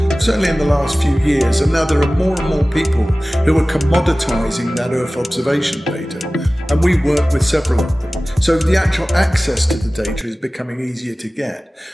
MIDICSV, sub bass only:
0, 0, Header, 1, 2, 480
1, 0, Start_track
1, 0, Key_signature, -1, "minor"
1, 0, Tempo, 480000
1, 689, Time_signature, 4, 2, 24, 8
1, 10211, End_track
2, 0, Start_track
2, 0, Title_t, "Sub bass"
2, 0, Program_c, 0, 38
2, 0, Note_on_c, 0, 38, 91
2, 151, Note_off_c, 0, 38, 0
2, 450, Note_on_c, 0, 26, 106
2, 631, Note_off_c, 0, 26, 0
2, 930, Note_on_c, 0, 38, 100
2, 1111, Note_off_c, 0, 38, 0
2, 1409, Note_on_c, 0, 38, 89
2, 1591, Note_off_c, 0, 38, 0
2, 1889, Note_on_c, 0, 38, 91
2, 2071, Note_off_c, 0, 38, 0
2, 2369, Note_on_c, 0, 26, 107
2, 2551, Note_off_c, 0, 26, 0
2, 2849, Note_on_c, 0, 38, 102
2, 3031, Note_off_c, 0, 38, 0
2, 3330, Note_on_c, 0, 38, 92
2, 3511, Note_off_c, 0, 38, 0
2, 3809, Note_on_c, 0, 38, 91
2, 3991, Note_off_c, 0, 38, 0
2, 4289, Note_on_c, 0, 26, 106
2, 4471, Note_off_c, 0, 26, 0
2, 6690, Note_on_c, 0, 38, 100
2, 6871, Note_off_c, 0, 38, 0
2, 7169, Note_on_c, 0, 38, 96
2, 7351, Note_off_c, 0, 38, 0
2, 7649, Note_on_c, 0, 38, 94
2, 7831, Note_off_c, 0, 38, 0
2, 8130, Note_on_c, 0, 26, 107
2, 8311, Note_off_c, 0, 26, 0
2, 8610, Note_on_c, 0, 38, 101
2, 8791, Note_off_c, 0, 38, 0
2, 9089, Note_on_c, 0, 38, 91
2, 9271, Note_off_c, 0, 38, 0
2, 9569, Note_on_c, 0, 38, 92
2, 9751, Note_off_c, 0, 38, 0
2, 10050, Note_on_c, 0, 26, 106
2, 10211, Note_off_c, 0, 26, 0
2, 10211, End_track
0, 0, End_of_file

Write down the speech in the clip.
certainly in the last few years. And now there are more and more people who are commoditizing that Earth observation data. And we work with several of them. So the actual access to the data is becoming easier to get.